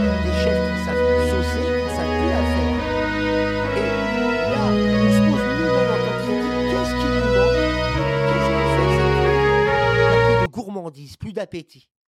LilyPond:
<<
  \new Staff \with { instrumentName = "Violin section" } { \time 3/4 \key gis \minor \tempo 4 = 70 dis''4 dis''2 | dis''4 e''4 dis''4 | dis''4 dis''4 e''8 dis''8 | \key cis \dorian cis''4 cis''4 cis''4 | }
  \new Staff \with { instrumentName = "Viola section" } { \time 3/4 \key gis \minor b'2 cis''4 | b'4 ais'4 gis'8 cis''8 | b'8 ais'8 gis'8 b'4. | \key cis \dorian ais'8 gis'4. cis''4 | }
  \new Staff \with { instrumentName = "Violin section" } { \time 3/4 \key gis \minor b'2 gis'8 ais'8 | b'2. | b'4 b'2 | \key cis \dorian ais'2 gis'8 ais'8 | }
  \new Staff \with { instrumentName = "Cello section" } { \time 3/4 \key gis \minor fis4 b4 b4 | dis'4 cis'8 b8 gis4 | fis4 b4 r8 dis'8 | \key cis \dorian e'4 fis'8 gis'8 ais'4 | }
  \new Staff \with { instrumentName = "Double bass section" } { \clef bass \time 3/4 \key gis \minor dis,2. | gis,,2 ais,,4 | b,,2. | \key cis \dorian cis,2 ais,,4 | }
>>